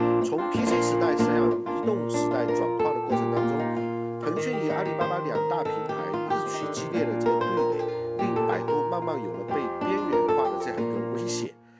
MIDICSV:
0, 0, Header, 1, 3, 480
1, 0, Start_track
1, 0, Key_signature, -2, "major"
1, 0, Tempo, 319319
1, 815, Time_signature, 4, 2, 24, 8
1, 17240, End_track
2, 0, Start_track
2, 0, Title_t, "Nylon-string guitar"
2, 0, Program_c, 0, 24
2, 0, Note_on_c, 0, 46, 79
2, 0, Note_on_c, 0, 53, 79
2, 0, Note_on_c, 0, 60, 91
2, 0, Note_on_c, 0, 62, 88
2, 0, Note_on_c, 0, 65, 89
2, 301, Note_off_c, 0, 46, 0
2, 309, Note_off_c, 0, 53, 0
2, 315, Note_off_c, 0, 62, 0
2, 317, Note_off_c, 0, 60, 0
2, 323, Note_off_c, 0, 65, 0
2, 573, Note_on_c, 0, 65, 53
2, 594, Note_on_c, 0, 62, 48
2, 610, Note_on_c, 0, 60, 44
2, 804, Note_off_c, 0, 65, 0
2, 815, Note_off_c, 0, 62, 0
2, 822, Note_off_c, 0, 60, 0
2, 849, Note_on_c, 0, 53, 53
2, 855, Note_on_c, 0, 58, 54
2, 868, Note_on_c, 0, 62, 56
2, 870, Note_on_c, 0, 65, 59
2, 901, Note_off_c, 0, 53, 0
2, 910, Note_off_c, 0, 58, 0
2, 915, Note_off_c, 0, 62, 0
2, 919, Note_off_c, 0, 65, 0
2, 919, Note_on_c, 0, 53, 64
2, 928, Note_on_c, 0, 58, 65
2, 933, Note_on_c, 0, 62, 63
2, 937, Note_on_c, 0, 65, 63
2, 974, Note_off_c, 0, 53, 0
2, 977, Note_off_c, 0, 58, 0
2, 982, Note_off_c, 0, 65, 0
2, 983, Note_off_c, 0, 62, 0
2, 992, Note_on_c, 0, 53, 66
2, 995, Note_on_c, 0, 58, 67
2, 1001, Note_on_c, 0, 62, 80
2, 1001, Note_on_c, 0, 65, 79
2, 1044, Note_off_c, 0, 53, 0
2, 1047, Note_off_c, 0, 58, 0
2, 1047, Note_off_c, 0, 62, 0
2, 1055, Note_on_c, 0, 46, 71
2, 1056, Note_off_c, 0, 65, 0
2, 1062, Note_on_c, 0, 53, 78
2, 1065, Note_on_c, 0, 58, 81
2, 1065, Note_on_c, 0, 62, 82
2, 1074, Note_on_c, 0, 65, 83
2, 1518, Note_off_c, 0, 65, 0
2, 1525, Note_off_c, 0, 46, 0
2, 1528, Note_off_c, 0, 53, 0
2, 1530, Note_off_c, 0, 58, 0
2, 1530, Note_off_c, 0, 62, 0
2, 1536, Note_on_c, 0, 65, 58
2, 1546, Note_on_c, 0, 62, 54
2, 1562, Note_on_c, 0, 58, 46
2, 1766, Note_off_c, 0, 65, 0
2, 1771, Note_off_c, 0, 62, 0
2, 1772, Note_off_c, 0, 58, 0
2, 1776, Note_on_c, 0, 46, 75
2, 1779, Note_on_c, 0, 53, 74
2, 1790, Note_on_c, 0, 58, 85
2, 1796, Note_on_c, 0, 62, 80
2, 1802, Note_on_c, 0, 65, 86
2, 2245, Note_off_c, 0, 46, 0
2, 2247, Note_off_c, 0, 53, 0
2, 2252, Note_off_c, 0, 58, 0
2, 2256, Note_off_c, 0, 62, 0
2, 2259, Note_off_c, 0, 65, 0
2, 2497, Note_on_c, 0, 65, 48
2, 2509, Note_on_c, 0, 62, 47
2, 2519, Note_on_c, 0, 58, 40
2, 2727, Note_off_c, 0, 65, 0
2, 2733, Note_off_c, 0, 62, 0
2, 2737, Note_off_c, 0, 58, 0
2, 2749, Note_on_c, 0, 46, 67
2, 3217, Note_on_c, 0, 62, 82
2, 3472, Note_on_c, 0, 65, 80
2, 3731, Note_on_c, 0, 70, 103
2, 3936, Note_off_c, 0, 62, 0
2, 4184, Note_off_c, 0, 65, 0
2, 4193, Note_off_c, 0, 70, 0
2, 4201, Note_on_c, 0, 69, 91
2, 4636, Note_off_c, 0, 46, 0
2, 4654, Note_on_c, 0, 46, 63
2, 4668, Note_off_c, 0, 69, 0
2, 4688, Note_on_c, 0, 67, 92
2, 5058, Note_on_c, 0, 65, 90
2, 5149, Note_on_c, 0, 58, 44
2, 5403, Note_on_c, 0, 63, 79
2, 5512, Note_off_c, 0, 67, 0
2, 5630, Note_off_c, 0, 63, 0
2, 5637, Note_off_c, 0, 65, 0
2, 5659, Note_on_c, 0, 65, 71
2, 6347, Note_off_c, 0, 65, 0
2, 6353, Note_on_c, 0, 74, 45
2, 6555, Note_off_c, 0, 58, 0
2, 6556, Note_off_c, 0, 74, 0
2, 6561, Note_on_c, 0, 51, 70
2, 6575, Note_off_c, 0, 46, 0
2, 6812, Note_on_c, 0, 67, 43
2, 7062, Note_on_c, 0, 63, 81
2, 7291, Note_off_c, 0, 67, 0
2, 7297, Note_on_c, 0, 67, 83
2, 7529, Note_on_c, 0, 72, 94
2, 7778, Note_off_c, 0, 63, 0
2, 8012, Note_off_c, 0, 72, 0
2, 8016, Note_off_c, 0, 67, 0
2, 8042, Note_on_c, 0, 70, 82
2, 8475, Note_off_c, 0, 51, 0
2, 8491, Note_off_c, 0, 70, 0
2, 8493, Note_on_c, 0, 51, 66
2, 8497, Note_on_c, 0, 69, 92
2, 8849, Note_off_c, 0, 69, 0
2, 8855, Note_on_c, 0, 67, 87
2, 8990, Note_on_c, 0, 63, 42
2, 9214, Note_off_c, 0, 67, 0
2, 9223, Note_on_c, 0, 65, 80
2, 9458, Note_off_c, 0, 65, 0
2, 9475, Note_on_c, 0, 67, 71
2, 9701, Note_off_c, 0, 63, 0
2, 9711, Note_on_c, 0, 60, 42
2, 9829, Note_off_c, 0, 60, 0
2, 9829, Note_on_c, 0, 63, 37
2, 9944, Note_on_c, 0, 50, 59
2, 10163, Note_off_c, 0, 50, 0
2, 10169, Note_on_c, 0, 48, 59
2, 10410, Note_off_c, 0, 48, 0
2, 10411, Note_off_c, 0, 51, 0
2, 10420, Note_off_c, 0, 63, 0
2, 10423, Note_off_c, 0, 67, 0
2, 10427, Note_on_c, 0, 46, 67
2, 10436, Note_on_c, 0, 58, 45
2, 10451, Note_on_c, 0, 62, 44
2, 10465, Note_on_c, 0, 65, 46
2, 10910, Note_on_c, 0, 70, 91
2, 11132, Note_off_c, 0, 70, 0
2, 11138, Note_on_c, 0, 72, 85
2, 11380, Note_off_c, 0, 72, 0
2, 11380, Note_on_c, 0, 70, 96
2, 11602, Note_off_c, 0, 70, 0
2, 11602, Note_on_c, 0, 69, 85
2, 11710, Note_off_c, 0, 65, 0
2, 11710, Note_on_c, 0, 67, 82
2, 11847, Note_off_c, 0, 69, 0
2, 11847, Note_on_c, 0, 65, 83
2, 12292, Note_off_c, 0, 67, 0
2, 12310, Note_on_c, 0, 67, 85
2, 12313, Note_off_c, 0, 58, 0
2, 12314, Note_off_c, 0, 46, 0
2, 12321, Note_off_c, 0, 62, 0
2, 12332, Note_on_c, 0, 46, 70
2, 12563, Note_off_c, 0, 65, 0
2, 12569, Note_on_c, 0, 69, 81
2, 12811, Note_off_c, 0, 69, 0
2, 12811, Note_on_c, 0, 70, 92
2, 13028, Note_off_c, 0, 70, 0
2, 13040, Note_off_c, 0, 67, 0
2, 13046, Note_on_c, 0, 70, 78
2, 13557, Note_on_c, 0, 65, 42
2, 14036, Note_off_c, 0, 65, 0
2, 14042, Note_on_c, 0, 65, 41
2, 14249, Note_off_c, 0, 70, 0
2, 14252, Note_off_c, 0, 46, 0
2, 14255, Note_on_c, 0, 41, 68
2, 14267, Note_on_c, 0, 53, 48
2, 14289, Note_on_c, 0, 60, 45
2, 14294, Note_on_c, 0, 67, 46
2, 14338, Note_off_c, 0, 65, 0
2, 14749, Note_on_c, 0, 62, 89
2, 14991, Note_off_c, 0, 67, 0
2, 14991, Note_on_c, 0, 65, 78
2, 15214, Note_off_c, 0, 65, 0
2, 15220, Note_on_c, 0, 70, 98
2, 15454, Note_off_c, 0, 70, 0
2, 15460, Note_on_c, 0, 69, 90
2, 15462, Note_off_c, 0, 62, 0
2, 15702, Note_off_c, 0, 69, 0
2, 15702, Note_on_c, 0, 67, 92
2, 15936, Note_off_c, 0, 67, 0
2, 15936, Note_on_c, 0, 69, 86
2, 16165, Note_off_c, 0, 60, 0
2, 16177, Note_off_c, 0, 41, 0
2, 16196, Note_on_c, 0, 46, 69
2, 16200, Note_off_c, 0, 69, 0
2, 16200, Note_on_c, 0, 70, 94
2, 16452, Note_on_c, 0, 58, 43
2, 16944, Note_on_c, 0, 62, 43
2, 17240, Note_off_c, 0, 46, 0
2, 17240, Note_off_c, 0, 53, 0
2, 17240, Note_off_c, 0, 58, 0
2, 17240, Note_off_c, 0, 62, 0
2, 17240, Note_off_c, 0, 70, 0
2, 17240, End_track
3, 0, Start_track
3, 0, Title_t, "Muted nylon-string guitar strokes"
3, 319, Note_on_c, 9, 29, 69
3, 469, Note_off_c, 9, 29, 0
3, 815, Note_on_c, 9, 29, 81
3, 966, Note_off_c, 9, 29, 0
3, 2270, Note_on_c, 9, 29, 69
3, 2420, Note_off_c, 9, 29, 0
3, 17240, End_track
0, 0, End_of_file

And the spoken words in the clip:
从 PC 时代向移动时代转换的过程当中。腾讯与阿里巴巴两大平台日趋激烈的这个对垒，令百度慢慢有了被边缘化的这样一个危险。